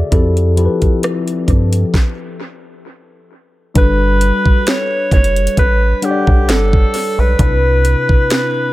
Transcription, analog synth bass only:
0.12 0.68 F2 loud
0.82 0.90 G2 medium
1.48 1.84 G2 medium
3.76 4.32 G1 loud
4.46 4.54 F#1 medium
5.12 5.48 F#1 loud
5.57 5.94 A1 medium
6.27 6.50 B1 medium
6.48 6.85 G1 loud
7.18 7.35 B1 loud
7.39 7.95 C2 loud
8.09 8.18 B1 medium

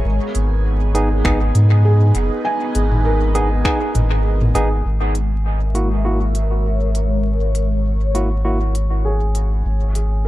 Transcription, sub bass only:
0.05 0.19 G#1 medium
0.35 1.22 G#1 medium
1.25 1.51 G#1 loud
1.55 2.12 G#2 medium
2.15 2.29 F#1 loud
2.75 3.62 G#1 medium
3.95 4.52 G#1 medium
4.55 4.82 G#1 medium
4.85 9.62 G#1 medium
9.65 10.28 G#1 medium

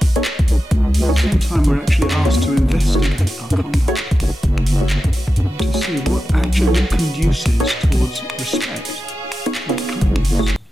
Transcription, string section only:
0.00 0.71 F#4 medium
0.00 1.47 B4 medium
0.00 1.47 D#5 medium
0.71 3.59 G#4 medium
1.14 3.29 C#5 medium
1.55 2.58 F5 medium
2.57 8.15 F#4 medium
3.03 8.91 B4 medium
4.16 6.06 E5 medium
7.00 8.91 D#5 medium
8.16 10.56 G#4 medium
8.98 10.56 C#5 medium
8.98 10.02 F5 medium
10.02 10.56 F#4 medium

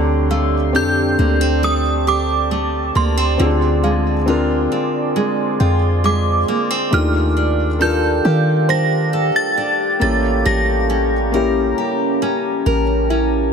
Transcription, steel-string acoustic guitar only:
0.00 3.38 D3 medium
0.00 0.34 G4 medium
0.31 1.62 A3 medium
0.75 2.06 G4 medium
1.19 1.41 A#3 medium
1.41 2.95 C4 medium
1.63 2.50 A3 medium
2.07 3.48 G4 medium
2.51 3.48 A3 medium
2.95 3.17 A#3 medium
3.17 3.48 C4 medium
3.39 6.92 D3 medium
3.84 5.15 G#3 medium
4.28 5.60 F4 medium
4.72 6.48 C4 medium
5.16 6.03 G#3 medium
5.60 8.24 F4 medium
6.04 7.01 G#3 medium
6.48 6.71 A#3 medium
6.71 7.01 C4 medium
6.93 10.10 D#3 medium
7.37 8.68 D4 medium
7.81 9.13 A4 medium
8.25 10.49 G4 medium
8.69 9.56 D4 medium
9.13 11.33 A4 medium
9.57 10.10 D4 medium
10.01 10.45 A3 medium
10.46 13.53 A3 medium
10.90 12.21 C#4 medium
11.34 12.65 A#4 medium
11.78 13.53 G4 medium
12.22 13.09 C#4 medium
12.66 13.53 A#4 medium
13.10 13.53 C#4 medium

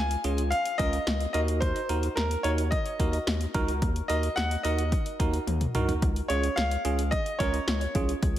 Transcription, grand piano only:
0.00 0.53 G#5 loud
0.50 0.77 F5 loud
0.78 1.30 D#5 loud
1.33 1.39 D#5 medium
1.60 2.12 C5 loud
2.16 2.42 A#4 medium
2.43 2.50 C#5 medium
2.71 3.23 D#5 medium
4.08 4.37 D#5 medium
4.36 4.65 F#5 loud
4.63 5.70 D#5 medium
6.28 6.57 C#5 medium
6.56 7.13 F5 loud
7.11 7.37 D#5 loud
7.39 7.90 C#5 medium

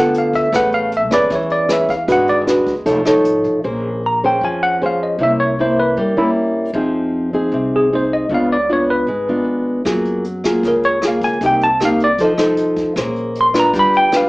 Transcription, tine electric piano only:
0.00 0.14 F#5 medium
0.18 0.35 F5 medium
0.36 0.53 E5 medium
0.56 0.73 F#5 medium
0.74 0.92 F5 medium
0.97 1.13 E5 medium
1.14 1.31 D5 medium
1.35 1.52 C#5 medium
1.52 1.70 D5 medium
1.73 1.90 E5 medium
1.90 2.08 F5 medium
2.12 2.29 F#5 loud
2.29 2.41 D5 medium
4.06 4.23 A#5 medium
4.26 4.43 G5 medium
4.45 4.62 G#5 medium
4.63 4.81 F#5 loud
4.86 5.02 F5 medium
5.03 5.20 D#5 medium
5.23 5.40 E5 medium
5.40 5.58 C#5 medium
5.61 5.78 C5 medium
5.79 5.97 B4 medium
6.01 6.18 A#4 medium
6.18 6.29 E4 medium
7.76 7.93 G#4 medium
7.95 8.12 C5 medium
8.13 8.31 D#5 medium
8.34 8.51 F5 medium
8.52 8.70 D5 medium
8.73 8.90 C#5 medium
8.90 9.44 B4 medium
10.68 10.84 A#4 medium
10.85 11.03 C#5 loud
11.08 11.24 F5 medium
11.24 11.42 G#5 medium
11.46 11.62 G5 medium
11.64 11.81 A5 loud
11.85 12.01 F5 medium
12.04 12.20 D5 medium
12.25 12.58 D#5 medium
13.41 13.57 C6 medium
13.60 13.76 A#5 medium
13.79 13.95 B5 medium
13.97 14.14 G5 loud
14.17 14.28 F5 medium

